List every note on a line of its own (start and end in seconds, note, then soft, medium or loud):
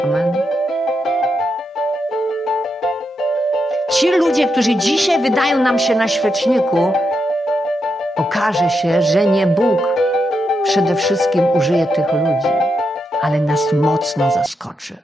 0.00 0.15 E4 medium
0.00 0.16 G4 medium
0.00 0.14 C5 medium
0.00 0.31 C5 medium
0.00 0.16 E5 medium
0.00 0.13 G5 medium
0.15 0.32 E4 soft
0.15 0.33 C5 soft
0.15 0.33 G5 soft
0.33 0.52 E4 soft
0.33 0.51 C5 medium
0.33 0.70 D5 medium
0.33 0.51 E5 soft
0.33 0.50 G5 medium
0.51 0.67 E4 soft
0.51 0.68 C5 soft
0.51 0.68 G5 soft
0.68 0.87 E4 medium
0.68 0.86 C5 soft
0.68 0.87 E5 soft
0.68 1.06 E5 medium
0.68 0.86 G5 medium
0.87 1.04 E4 soft
0.87 1.04 C5 soft
0.87 1.04 G5 soft
1.04 1.22 E4 medium
1.04 1.22 G4 medium
1.04 1.21 C5 medium
1.04 1.22 E5 medium
1.04 1.49 F5 medium
1.04 1.22 G5 medium
1.23 1.38 E4 soft
1.23 1.41 G4 soft
1.23 1.39 C5 medium
1.23 1.40 E5 soft
1.23 1.41 G5 medium
1.39 1.58 A4 medium
1.39 1.58 D5 medium
1.39 1.57 F5 medium
1.58 1.76 D5 soft
1.58 1.76 F5 soft
1.75 1.94 A4 soft
1.75 2.09 D5 medium
1.75 1.94 D5 medium
1.75 1.92 F5 soft
1.93 2.11 D5 soft
1.93 2.11 F5 soft
2.10 2.61 A4 medium
2.10 2.30 A4 soft
2.10 2.29 D5 medium
2.10 2.28 F5 medium
2.29 2.45 D5 soft
2.29 2.46 F5 soft
2.47 2.63 A4 medium
2.47 2.63 D5 medium
2.47 2.63 F5 medium
2.64 2.81 A4 soft
2.64 2.82 D5 soft
2.64 2.82 F5 medium
2.82 3.01 A4 medium
2.82 3.00 C5 medium
2.82 2.90 F5 medium
2.82 2.99 F5 medium
3.00 3.17 C5 soft
3.00 3.18 F5 soft
3.18 3.37 A4 soft
3.18 3.35 C5 soft
3.18 3.92 D5 medium
3.18 3.34 F5 medium
3.35 3.52 C5 soft
3.35 3.53 F5 soft
3.53 3.72 A4 medium
3.53 3.70 C5 medium
3.53 3.70 F5 medium
3.71 3.87 C5 soft
3.71 3.88 F5 soft
3.88 4.06 A4 medium
3.88 4.06 C5 medium
3.88 4.27 C5 medium
3.88 4.06 F5 medium
4.07 4.25 A4 medium
4.07 4.24 C5 medium
4.07 4.23 F5 soft
4.25 4.43 G4 medium
4.25 4.44 B4 medium
4.25 4.62 B4 medium
4.25 4.42 D5 medium
4.25 4.43 F5 medium
4.25 4.41 G5 medium
4.43 4.60 G4 soft
4.43 4.61 D5 soft
4.43 4.61 G5 soft
4.60 4.78 G4 medium
4.60 4.82 A4 medium
4.60 4.78 D5 medium
4.60 4.79 F5 medium
4.60 4.77 G5 medium
4.78 4.96 G4 soft
4.78 5.34 G4 medium
4.78 4.96 D5 soft
4.78 4.97 G5 soft
4.97 5.15 G4 soft
4.97 5.14 D5 medium
4.97 5.15 F5 medium
4.97 5.13 G5 medium
5.14 5.31 G4 soft
5.14 5.32 D5 soft
5.14 5.32 G5 soft
5.32 5.49 G4 medium
5.32 5.50 B4 medium
5.32 5.49 D5 medium
5.32 5.49 F5 medium
5.32 5.49 G5 medium
5.50 5.67 G4 medium
5.50 5.68 B4 soft
5.50 5.68 D5 medium
5.50 5.68 F5 soft
5.50 5.68 G5 medium
5.63 5.73 G5 medium
5.69 5.87 E4 medium
5.69 5.87 G4 medium
5.69 5.86 C5 medium
5.69 5.87 E5 medium
5.69 6.08 E5 loud
5.69 5.85 G5 medium
5.86 6.03 E4 soft
5.86 6.03 C5 soft
5.86 6.04 G5 soft
6.04 6.22 E4 soft
6.04 6.22 C5 medium
6.04 6.40 D5 medium
6.04 6.22 E5 medium
6.04 6.22 G5 medium
6.23 6.40 E4 soft
6.23 6.41 C5 soft
6.23 6.40 G5 soft
6.41 6.58 E4 medium
6.41 6.77 C5 medium
6.41 6.58 C5 medium
6.41 6.58 E5 soft
6.41 6.57 G5 medium
6.58 6.75 E4 soft
6.58 6.75 C5 soft
6.58 6.75 G5 soft
6.75 6.93 E4 medium
6.75 6.93 G4 medium
6.75 6.93 C5 medium
6.75 8.18 D5 medium
6.75 6.93 E5 medium
6.75 6.93 G5 medium
6.94 7.11 E4 soft
6.94 7.12 G4 medium
6.94 7.12 C5 medium
6.94 7.12 E5 soft
6.94 7.12 G5 medium
7.11 7.29 A4 medium
7.11 7.30 D5 medium
7.11 7.29 F5 medium
7.30 7.47 D5 soft
7.30 7.47 F5 soft
7.47 7.65 A4 medium
7.47 7.65 D5 medium
7.47 7.64 F5 medium
7.65 7.82 D5 soft
7.65 7.82 F5 soft
7.82 8.00 A4 medium
7.82 7.99 D5 medium
7.82 7.98 F5 medium
7.99 8.16 D5 soft
7.99 8.16 F5 soft
8.17 8.35 A4 medium
8.17 8.35 D5 medium
8.17 8.34 F5 medium
8.36 8.52 A4 soft
8.36 8.53 D5 medium
8.36 8.53 F5 medium
8.54 8.71 A4 medium
8.54 8.71 C5 medium
8.54 8.70 F5 medium
8.54 8.88 F5 loud
8.72 8.88 C5 soft
8.72 8.89 F5 soft
8.88 9.06 A4 soft
8.88 9.07 C5 medium
8.88 9.63 D5 loud
8.88 9.06 F5 medium
9.07 9.25 C5 soft
9.07 9.24 F5 soft
9.25 9.42 A4 soft
9.25 9.42 C5 medium
9.25 9.41 F5 medium
9.42 9.60 C5 soft
9.42 9.60 F5 soft
9.60 9.78 A4 medium
9.60 9.77 C5 medium
9.60 9.98 C5 medium
9.60 9.77 F5 medium
9.78 9.96 A4 medium
9.78 9.96 C5 medium
9.78 9.95 F5 medium
9.96 10.13 G4 medium
9.96 10.13 B4 medium
9.96 10.33 B4 loud
9.96 10.13 D5 medium
9.96 10.13 F5 medium
9.96 10.12 G5 medium
10.13 10.31 G4 soft
10.13 10.31 D5 soft
10.13 10.31 G5 soft
10.31 10.49 G4 soft
10.31 10.50 A4 medium
10.31 10.48 D5 medium
10.31 10.48 F5 medium
10.31 10.48 G5 medium
10.48 11.03 G4 medium
10.48 10.67 G4 soft
10.48 10.66 D5 soft
10.48 10.66 G5 soft
10.67 10.85 G4 medium
10.67 10.84 D5 medium
10.67 10.84 F5 medium
10.67 10.84 G5 medium
10.85 11.01 G4 soft
10.85 11.02 D5 soft
10.85 11.02 G5 soft
11.01 11.19 G4 medium
11.01 11.35 B4 medium
11.01 11.19 B4 medium
11.01 11.18 D5 medium
11.01 11.19 F5 medium
11.01 11.18 G5 medium
11.19 11.35 G4 medium
11.19 11.36 B4 medium
11.19 11.37 D5 medium
11.19 11.37 F5 medium
11.19 11.37 G5 medium
11.35 11.55 E4 medium
11.35 11.54 G4 medium
11.35 11.69 C5 medium
11.35 11.55 C5 medium
11.35 11.55 E5 medium
11.35 11.54 G5 medium
11.55 11.72 E4 soft
11.55 11.72 C5 soft
11.55 11.72 G5 soft
11.71 11.90 E4 medium
11.71 11.90 C5 soft
11.71 11.77 D5 medium
11.71 11.90 E5 medium
11.71 11.89 G5 medium
11.77 11.87 E5 medium
11.86 12.07 D5 medium
11.90 12.06 E4 soft
11.90 12.07 C5 soft
11.90 12.07 G5 soft
12.07 12.25 E4 medium
12.07 12.25 C5 medium
12.07 12.40 E5 medium
12.07 12.25 E5 medium
12.07 12.24 G5 medium
12.25 12.43 E4 soft
12.25 12.43 C5 soft
12.25 12.43 G5 medium
12.43 12.59 E4 medium
12.43 12.60 G4 medium
12.43 12.60 C5 medium
12.43 12.60 E5 medium
12.43 12.84 F5 medium
12.43 12.59 G5 medium
12.60 12.78 E4 medium
12.60 12.78 G4 medium
12.60 12.78 C5 medium
12.60 12.78 E5 soft
12.60 12.78 G5 medium
12.78 12.96 A4 medium
12.78 12.96 D5 medium
12.78 12.94 F5 medium
12.95 13.12 D5 soft
12.95 13.13 F5 soft
13.12 13.31 A4 soft
13.12 13.19 D5 medium
13.12 13.30 D5 medium
13.12 13.29 F5 medium
13.21 13.30 F5 medium
13.28 13.48 D5 medium
13.28 13.49 D5 soft
13.28 13.48 F5 soft
13.48 13.66 A4 soft
13.48 13.98 A4 medium
13.48 13.66 D5 medium
13.48 13.65 F5 medium
13.66 13.82 D5 soft
13.66 13.83 F5 soft
13.83 14.01 A4 medium
13.83 14.01 D5 medium
13.83 14.01 F5 medium
14.02 14.18 A4 medium
14.02 14.18 D5 medium
14.02 14.19 F5 medium
14.19 14.37 A4 medium
14.19 14.36 C5 medium
14.19 14.46 F5 medium
14.19 14.35 F5 medium
14.37 14.46 C5 soft
14.37 14.46 F5 soft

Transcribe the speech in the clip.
Amen. Ci ludzie, którzy dzisiaj wydają nam się na świeczniku, okaże się, że nie Bóg przede wszystkim użyje tych ludzi, ale nas mocno zaskoczy.